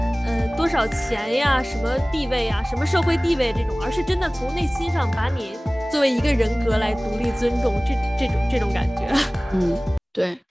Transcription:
Already playing: sub bass A#1, twelve-string acoustic guitar A#2 F3 A#3 D4 G4, flute A5
0.02 cabasa
0.13 twelve-string acoustic guitar A#3, flute G5, closed hi-hat, cabasa
0.20 closed hi-hat
0.27 closed hi-hat, cabasa
0.33 closed hi-hat
0.38 twelve-string acoustic guitar D4, kick, closed hi-hat, cabasa
0.53 cabasa, low woodblock
0.65 sub bass F1, twelve-string acoustic guitar G4, flute F5, closed hi-hat, cabasa
0.80 closed hi-hat, cabasa
0.91 twelve-string acoustic guitar F3, finger snap, kick, closed hi-hat, cabasa
1.07 cabasa
1.18 twelve-string acoustic guitar D4, closed hi-hat, cabasa
1.33 closed hi-hat, cabasa
1.45 sub bass F1, twelve-string acoustic guitar G4, flute F5, kick, cabasa
1.59 cabasa
1.70 sub bass A#1, twelve-string acoustic guitar D4, closed hi-hat, cabasa
1.85 closed hi-hat, cabasa
1.97 sub bass F1, twelve-string acoustic guitar F3, flute E5, kick, closed hi-hat, cabasa
2.13 cabasa
2.23 twelve-string acoustic guitar C4, flute G5, closed hi-hat
2.38 closed hi-hat, cabasa
2.50 kick, closed hi-hat, cabasa
2.64 cabasa, low woodblock
2.76 sub bass F2, twelve-string acoustic guitar A4, flute F5, cabasa
2.91 closed hi-hat, cabasa
3.02 twelve-string acoustic guitar C4, finger snap, kick, closed hi-hat, cabasa
3.17 cabasa
3.29 sub bass F1, twelve-string acoustic guitar E4, flute A5, closed hi-hat, cabasa
3.43 closed hi-hat, cabasa
3.55 twelve-string acoustic guitar A4, kick, cabasa
3.70 cabasa
3.81 twelve-string acoustic guitar E4, flute A5, closed hi-hat, cabasa
3.95 closed hi-hat, cabasa
4.07 sub bass F1, twelve-string acoustic guitar F3, kick, closed hi-hat, cabasa
4.22 cabasa
4.27 flute A5
4.33 twelve-string acoustic guitar C4, flute G5, closed hi-hat, cabasa
4.49 closed hi-hat, cabasa
4.60 kick, closed hi-hat, cabasa
4.75 cabasa, low woodblock
4.86 sub bass F2, twelve-string acoustic guitar A4, flute F5, cabasa
5.01 closed hi-hat, cabasa
5.13 twelve-string acoustic guitar C4, finger snap, kick, closed hi-hat, cabasa
5.28 cabasa
5.39 twelve-string acoustic guitar E4, closed hi-hat, cabasa
5.43 closed hi-hat
5.47 closed hi-hat
5.50 closed hi-hat, cabasa
5.54 closed hi-hat
5.57 closed hi-hat
5.65 twelve-string acoustic guitar A4, flute E5, kick, cabasa
5.80 cabasa
5.91 twelve-string acoustic guitar E4, closed hi-hat, cabasa
6.06 closed hi-hat, cabasa
6.17 sub bass A#1, twelve-string acoustic guitar A#2, flute D5, kick, closed hi-hat, cabasa
6.33 cabasa
6.44 twelve-string acoustic guitar A#3, flute F5, closed hi-hat, cabasa
6.60 closed hi-hat
6.70 twelve-string acoustic guitar D4, flute F5, kick, closed hi-hat, cabasa
6.86 cabasa, low woodblock
6.88 cabasa
6.91 cabasa
6.94 flute G5, cabasa
6.97 sub bass F1, twelve-string acoustic guitar G4, cabasa
7.00 cabasa
7.04 cabasa
7.08 cabasa
7.12 closed hi-hat, cabasa
7.24 twelve-string acoustic guitar F3, finger snap, kick, closed hi-hat, cabasa
7.39 cabasa
7.49 sub bass A#1, twelve-string acoustic guitar D4, closed hi-hat, cabasa
7.55 cabasa
7.59 cabasa
7.64 closed hi-hat, cabasa
7.76 twelve-string acoustic guitar G4, kick, cabasa
7.92 cabasa
8.02 twelve-string acoustic guitar D4, closed hi-hat
8.17 closed hi-hat, cabasa
8.29 sub bass A#1, twelve-string acoustic guitar A#2, kick, closed hi-hat, cabasa
8.45 cabasa
8.52 twelve-string acoustic guitar A#3, cabasa
8.56 closed hi-hat, cabasa
8.61 cabasa
8.70 closed hi-hat, cabasa
8.81 twelve-string acoustic guitar D4, kick, closed hi-hat, cabasa
8.97 cabasa, low woodblock
9.07 sub bass F1, twelve-string acoustic guitar G4, closed hi-hat, cabasa
9.23 closed hi-hat, cabasa
9.34 twelve-string acoustic guitar F3, finger snap, kick, closed hi-hat, cabasa
9.50 cabasa
9.60 twelve-string acoustic guitar D4, closed hi-hat, cabasa
9.63 closed hi-hat
9.66 closed hi-hat
9.69 closed hi-hat
9.72 closed hi-hat
9.75 closed hi-hat, cabasa
9.86 sub bass D2, twelve-string acoustic guitar G4, kick, cabasa

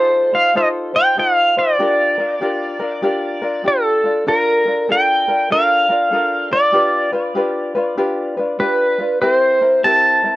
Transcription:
Already playing: ukulele D#4 F4 A4 C5, pedal steel guitar C5
0.33 ukulele D#4 F4 C5, pedal steel guitar F5
0.55 ukulele D#4 F4 A4 C5, pedal steel guitar D#5
0.94 ukulele D#4 F4 C5, pedal steel guitar G5
1.17 ukulele D#4 F4 A4 C5, pedal steel guitar F5
1.57 ukulele D#4 F4 C5, pedal steel guitar D5
1.79 ukulele D4 F4 G4 A#4
2.18 ukulele D4 F4 A#4
2.41 ukulele D4 F4 G4 A#4
2.80 ukulele D4 F4 A#4
3.02 ukulele D4 F4 G4 A#4
3.42 ukulele D4 F4 A#4
3.64 ukulele D4 F4 G4, pedal steel guitar A4
4.04 ukulele D4 F4
4.27 ukulele D4 F4 A#4, pedal steel guitar A#4
4.66 ukulele D4 F4 A#4
4.89 ukulele D4 F4 A4 A#4, pedal steel guitar G5
5.28 ukulele D4 F4 A#4
5.50 ukulele D4 F4 A4 A#4, pedal steel guitar F5
5.89 ukulele D4 F4 A#4
6.11 ukulele D4 F4 A4 A#4
6.51 ukulele D4 F4 A#4, pedal steel guitar D5
6.73 ukulele D4 F4 G4 B4
7.12 ukulele D4 F4 B4
7.35 ukulele D4 F4 G4 B4
7.75 ukulele D4 F4 B4
7.97 ukulele D4 F4 G4 B4
8.37 ukulele D4 F4 B4
8.59 ukulele D4 F4 G4 B4, pedal steel guitar B4
8.98 ukulele D4 F4 B4
9.22 ukulele C4 E4 G4 A#4, pedal steel guitar B4
9.33 pedal steel guitar C5
9.62 ukulele C4 E4 A#4
9.84 ukulele C4 E4 G4 A#4, pedal steel guitar A5
10.23 ukulele C4 E4 A#4

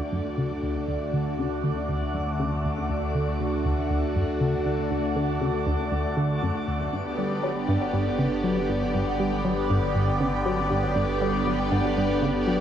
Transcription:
Already playing: analog synth bass D2, analog synth pad D3 A3 F#4 D5
0.12 synth arpeggio sound F#2
0.38 synth arpeggio sound C#3
0.63 synth arpeggio sound D2
0.88 synth arpeggio sound D2
1.13 synth arpeggio sound D3
1.38 synth arpeggio sound C#3
1.64 synth arpeggio sound D2
1.89 synth arpeggio sound D2
2.14 synth arpeggio sound F#2
2.39 synth arpeggio sound C#3
2.64 synth arpeggio sound D2
2.90 synth arpeggio sound D2
3.15 synth arpeggio sound D3
3.40 synth arpeggio sound C#3
3.65 synth arpeggio sound D2
3.90 synth arpeggio sound D2
4.16 synth arpeggio sound F#2
4.41 synth arpeggio sound C#3
4.66 synth arpeggio sound D2
4.91 synth arpeggio sound D2
5.16 synth arpeggio sound D3
5.42 synth arpeggio sound C#3
5.67 synth arpeggio sound D2
5.92 synth arpeggio sound D2
6.17 synth arpeggio sound D3
6.43 synth arpeggio sound F#2
6.68 synth arpeggio sound D2
6.93 analog synth bass G1, synth arpeggio sound G2, analog synth pad D3 B3 G4 D5
7.18 synth arpeggio sound G3
7.43 synth arpeggio sound F#3
7.68 synth arpeggio sound G2
7.93 synth arpeggio sound G2
8.19 synth arpeggio sound C#3
8.44 synth arpeggio sound F#3
8.69 synth arpeggio sound G2
8.94 synth arpeggio sound G2
9.20 synth arpeggio sound G3
9.45 synth arpeggio sound F#3
9.70 synth arpeggio sound G2
9.95 synth arpeggio sound G2
10.21 synth arpeggio sound C#3
10.46 synth arpeggio sound F#3
10.71 synth arpeggio sound G2
10.96 synth arpeggio sound G2
11.21 synth arpeggio sound G3
11.47 synth arpeggio sound F#3
11.72 synth arpeggio sound G2
11.97 synth arpeggio sound G2
12.22 synth arpeggio sound C#3
12.47 synth arpeggio sound F#3

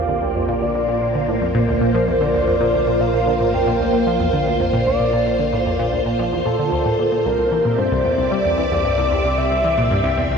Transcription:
Already playing: synth drone A#1, string machine A#3 C4 F4 G4 C5 D5 G5, analog synth lead F5
0.09 synth arpeggio sound D3
0.22 synth arpeggio sound D2
0.35 synth arpeggio sound F2
0.49 synth arpeggio sound A#2
0.62 synth arpeggio sound D2, analog synth lead D5
0.75 synth arpeggio sound A#2
0.88 synth arpeggio sound A#2
1.02 synth arpeggio sound A#2
1.15 synth arpeggio sound D3
1.28 synth arpeggio sound A2
1.42 synth arpeggio sound F2
1.55 synth arpeggio sound A#2
1.68 synth arpeggio sound D2
1.81 synth arpeggio sound A#2
1.95 synth arpeggio sound F3
2.08 synth arpeggio sound E2
2.21 synth arpeggio sound D3, analog synth lead D5
2.34 synth arpeggio sound D2
2.48 synth arpeggio sound F2
2.61 synth arpeggio sound A#2
2.74 synth arpeggio sound D2
2.87 synth arpeggio sound A#2
3.01 synth arpeggio sound A#2, analog synth lead F5
3.14 synth arpeggio sound A#2
3.27 synth arpeggio sound D3
3.40 synth arpeggio sound A2
3.54 synth arpeggio sound F2, analog synth lead G5
3.67 synth arpeggio sound A#2
3.80 synth arpeggio sound D2
3.93 synth arpeggio sound A#2
4.07 synth arpeggio sound F3, analog synth lead F5
4.20 synth arpeggio sound E2
4.33 synth arpeggio sound D3
4.47 synth arpeggio sound D2
4.60 synth arpeggio sound F2
4.73 synth arpeggio sound A#2
4.86 synth arpeggio sound D2, analog synth lead D5
5.00 synth arpeggio sound A#2
5.13 synth arpeggio sound A#2
5.26 synth arpeggio sound A#2
5.39 synth arpeggio sound D3
5.53 synth arpeggio sound A2
5.66 synth arpeggio sound F2
5.79 synth arpeggio sound A#2
5.93 synth arpeggio sound D2
6.06 synth arpeggio sound A#2
6.19 synth arpeggio sound F3
6.32 synth arpeggio sound E2
6.46 synth arpeggio sound A#2, analog synth lead A4
6.59 synth arpeggio sound D3
6.72 synth arpeggio sound D2
6.86 synth arpeggio sound A2
6.99 synth arpeggio sound A#2
7.12 synth arpeggio sound A#2
7.25 synth drone C2, synth arpeggio sound C2, string machine C4, analog synth lead A#4
7.39 synth arpeggio sound C2
7.49 synth arpeggio sound E3, string machine G4
7.58 string machine D5
7.64 synth arpeggio sound A#2, string machine E5
7.79 synth arpeggio sound G2, analog synth lead C5
7.92 synth arpeggio sound C2
8.05 synth arpeggio sound E2
8.18 synth arpeggio sound C2
8.32 synth arpeggio sound G3, analog synth lead D5
8.45 synth arpeggio sound E2
8.58 synth arpeggio sound E3
8.71 synth arpeggio sound E2
8.85 synth arpeggio sound G2
8.98 synth arpeggio sound C2
9.11 synth arpeggio sound E2
9.24 synth arpeggio sound C2
9.38 synth arpeggio sound C2, analog synth lead E5
9.51 synth arpeggio sound C2
9.64 synth arpeggio sound E3
9.77 synth arpeggio sound A#2
9.91 synth arpeggio sound G2
10.04 synth arpeggio sound C2
10.17 synth arpeggio sound E2
10.31 synth arpeggio sound C2

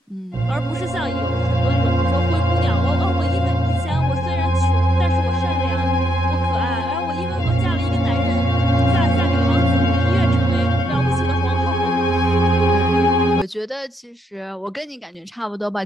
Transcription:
0.35 double bass section A#1, synth drone F2, cello section A#2, viola section C#4 C5, violin section F5
3.90 double bass section F1, cello section F2, synth drone F2, viola section C4 C5, violin section G#5
7.42 double bass section A#1, synth drone F2, cello section A#2, viola section C4 C#4, violin section F5 C#6
8.28 violin section G6
10.92 double bass section F1, synth drone F2, cello section F2, viola section C4 G#4, violin section G#5

